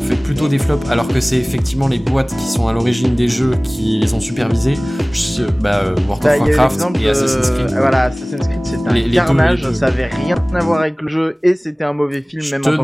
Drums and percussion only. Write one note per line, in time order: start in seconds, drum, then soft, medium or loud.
0.11 kick loud
0.11 snare loud
0.11 closed hi-hat medium
0.11 cabasa soft
0.24 closed hi-hat medium
0.36 open hi-hat loud
0.36 cabasa medium
0.48 closed hi-hat soft
0.48 cabasa soft
0.60 kick loud
0.60 closed hi-hat medium
0.60 crash medium
0.60 cabasa soft
0.73 closed hi-hat medium
0.85 open hi-hat loud
0.85 cabasa medium
0.98 cabasa soft
1.09 kick loud
1.09 snare loud
1.09 closed hi-hat medium
1.09 cabasa soft
1.22 closed hi-hat medium
1.34 open hi-hat loud
1.34 cabasa medium
1.46 closed hi-hat soft
1.46 cabasa soft
1.58 kick loud
1.58 closed hi-hat medium
1.58 cabasa soft
1.71 closed hi-hat medium
1.82 open hi-hat loud
1.82 cabasa medium
1.95 closed hi-hat soft
1.95 cabasa soft
2.07 kick loud
2.07 snare loud
2.07 closed hi-hat medium
2.07 cabasa soft
2.19 closed hi-hat medium
2.31 open hi-hat loud
2.31 cabasa medium
2.44 closed hi-hat soft
2.44 cabasa soft
2.56 kick loud
2.56 closed hi-hat medium
2.56 cabasa soft
2.68 closed hi-hat medium
2.80 open hi-hat loud
2.80 cabasa medium
2.93 cabasa soft
3.04 kick loud
3.04 snare loud
3.04 closed hi-hat medium
3.04 cabasa soft
3.17 closed hi-hat medium
3.29 snare soft
3.29 open hi-hat loud
3.29 cabasa medium
3.41 closed hi-hat soft
3.41 cabasa soft
3.53 kick loud
3.53 closed hi-hat medium
3.53 cabasa soft
3.66 closed hi-hat medium
3.78 open hi-hat loud
3.78 cabasa medium
3.90 closed hi-hat soft
3.90 cabasa soft
4.02 kick loud
4.02 snare loud
4.02 closed hi-hat medium
4.02 cabasa soft
4.15 closed hi-hat medium
4.26 open hi-hat loud
4.26 cabasa medium
4.39 closed hi-hat soft
4.39 cabasa soft
4.51 kick loud
4.51 closed hi-hat medium
4.51 cabasa soft
4.63 closed hi-hat medium
4.75 open hi-hat loud
4.75 cabasa medium
4.88 cabasa soft
5.00 kick loud
5.00 snare loud
5.00 closed hi-hat medium
5.00 cabasa soft
5.12 closed hi-hat medium
5.24 open hi-hat loud
5.24 cabasa medium
5.36 closed hi-hat soft
5.36 cabasa soft
5.48 kick loud
5.48 closed hi-hat medium
5.48 cabasa soft
5.61 closed hi-hat medium
5.72 open hi-hat loud
5.72 cabasa medium
5.85 closed hi-hat soft
5.85 cabasa soft
5.97 kick loud
5.97 snare loud
5.97 closed hi-hat medium
5.97 cabasa soft
6.10 closed hi-hat medium
6.21 open hi-hat loud
6.21 cabasa medium
6.34 closed hi-hat soft
6.34 cabasa soft
6.46 kick loud
6.46 closed hi-hat medium
6.46 cabasa soft
6.59 closed hi-hat medium
6.70 open hi-hat loud
6.70 cabasa medium
6.83 cabasa soft
6.95 kick loud
6.95 snare loud
6.95 closed hi-hat medium
6.95 cabasa soft
7.07 closed hi-hat medium
7.19 snare soft
7.19 open hi-hat loud
7.19 cabasa medium
7.32 closed hi-hat soft
7.32 cabasa soft
7.44 kick loud
7.44 closed hi-hat medium
7.44 cabasa soft
7.56 closed hi-hat soft
7.68 open hi-hat loud
7.68 cabasa medium
7.81 closed hi-hat soft
7.81 cabasa soft
7.92 kick loud
7.92 snare loud
7.92 closed hi-hat medium
7.92 cabasa soft
8.05 closed hi-hat medium
8.16 open hi-hat loud
8.16 cabasa medium
8.29 closed hi-hat soft
8.29 cabasa soft
8.41 kick loud
8.41 closed hi-hat medium
8.41 cabasa soft
8.54 closed hi-hat soft
8.66 open hi-hat loud
8.66 cabasa medium
8.78 cabasa soft
8.90 kick loud
8.90 snare loud
8.90 closed hi-hat medium
8.90 cabasa soft
9.03 closed hi-hat medium
9.14 open hi-hat loud
9.14 cabasa medium
9.27 closed hi-hat soft
9.27 cabasa soft
9.39 kick loud
9.39 closed hi-hat medium
9.39 cabasa soft
9.51 closed hi-hat medium
9.63 open hi-hat loud
9.63 cabasa medium
9.76 closed hi-hat soft
9.76 cabasa soft
9.87 kick loud
9.87 snare loud
9.87 closed hi-hat medium
9.87 cabasa soft
10.00 closed hi-hat medium
10.11 open hi-hat loud
10.11 cabasa medium
10.24 closed hi-hat soft
10.24 cabasa soft
10.36 kick loud
10.36 closed hi-hat medium
10.36 cabasa soft
10.49 closed hi-hat medium
10.60 open hi-hat loud
10.60 cabasa medium
10.73 cabasa soft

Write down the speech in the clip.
fait plutôt des flops, alors que c'est effectivement les boîtes qui sont à l'origine des jeux qui les ont supervisés, je- bah, euh, World Bah, of Warcraft et Assassin's Creed. Voilà, Assassin's Creed, c'était un Les- les deux, carnage, les deux, ça avait rien à voir avec le jeu et c'était un mauvais film Je même te en tant que